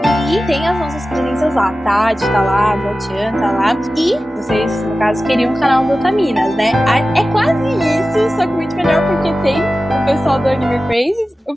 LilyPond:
<<
  \new Staff \with { instrumentName = "Grand piano" } { \time 6/8 \key d \dorian \tempo 4. = 55 << { a''2. | b'2 r4 | \key a \minor c''4 e''8 g''4 a''8 | g''4. e''4 r8 |
d''4 e''8 g''4 f''8 | } \\ { f''2. | g'2 r4 | g'4. r4. | c''4. r4. |
b'4. r4. | } >> }
  \new Staff \with { instrumentName = "Grand piano" } { \clef bass \time 6/8 \key d \dorian d,4. <c' d' f'>4. | c,4. <b c' d' e'>4. | \key a \minor <a,, a,>8 e8 c'8 e8 c'8 e8 | <a,, a,>8 e8 c'8 e8 c'8 e8 |
<g,, g,>8 d8 g8 b8 d8 b8 | }
>>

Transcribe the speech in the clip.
E tem as nossas presenças lá. Tati tá lá, Motian tá lá. E vocês, no caso, queriam um canal do Otaminas, né? É quase isso, só que muito melhor porque tem o pessoal do Anime Crazy, o